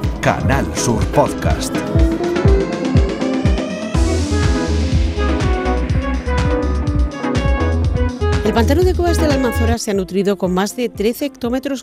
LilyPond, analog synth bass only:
\new Staff \with { instrumentName = "Analog synth bass" } { \clef bass \time 4/4 \key e \major \tempo 4 = 123 r1 | r1 | e,8. e,8 r16 dis,8 dis,8 cis,8 r8 b,,8 | b,,8. cis,8 r16 cis,8 b,,8 r8 b,,8 e,8~ |
e,8. e,8 r16 e,8 dis,8 dis,8 r8 e,8 | }